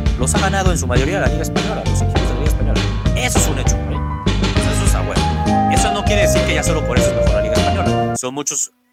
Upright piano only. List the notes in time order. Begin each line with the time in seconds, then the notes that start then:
Already playing: D3 D4 A4 F5
1.25 D4 A4 F5
1.56 A4 F5
1.71 G5
1.86 C5 A5
2.00 A4 F5
2.15 G2 D#4 C5 G5
3.05 D#5
3.35 G2 D4 B4 F5 G5
3.65 D4 B4 G5
3.95 B5
4.10 B5
4.55 G#2 C4 G#4 D#5
5.46 C4 G#4 D#5
6.21 C4 G#4 D#5
6.95 A#2 A#3 F4 D5
7.86 A#3 F4 C5
7.92 D5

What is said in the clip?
Los ha ganado en su mayoría la Liga Española, los equipos de la Liga Española. Eso es un hecho, güey. Entonces eso es a huevo. Eso no quiere decir que ya solo por eso es mejor la Liga Española. Son muchos